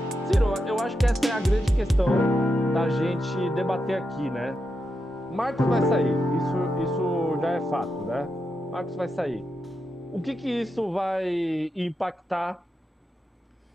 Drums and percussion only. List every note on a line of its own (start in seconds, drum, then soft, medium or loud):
0.11 closed hi-hat medium
0.33 kick loud
0.33 closed hi-hat medium
0.56 closed hi-hat medium
0.78 closed hi-hat medium
1.00 kick medium
1.00 closed hi-hat soft
1.08 closed hi-hat medium
1.15 closed hi-hat medium
1.23 snare loud
1.23 closed hi-hat medium
1.45 kick loud
1.45 closed hi-hat medium
1.68 kick medium
1.68 closed hi-hat medium
1.90 kick loud
1.90 closed hi-hat medium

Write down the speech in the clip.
Ciro, eu acho que essa é a grande questão da gente debater aqui, né? Marcos vai sair, isso, isso já é fato, né? Marcos vai sair. O que que isso vai impactar